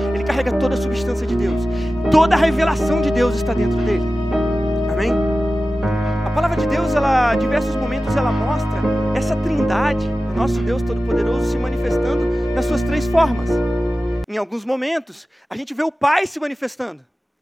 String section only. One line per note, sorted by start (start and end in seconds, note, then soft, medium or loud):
0.00 1.24 G3 soft
0.00 1.24 D#4 soft
0.00 1.24 D5 soft
1.27 5.78 G3 soft
1.27 5.77 D#4 medium
1.27 5.81 D#5 soft
5.82 10.35 C4 soft
5.82 10.31 D#4 medium
5.82 10.31 D#5 medium
10.34 14.24 A#3 soft
10.34 14.24 F4 soft
10.34 14.24 D5 soft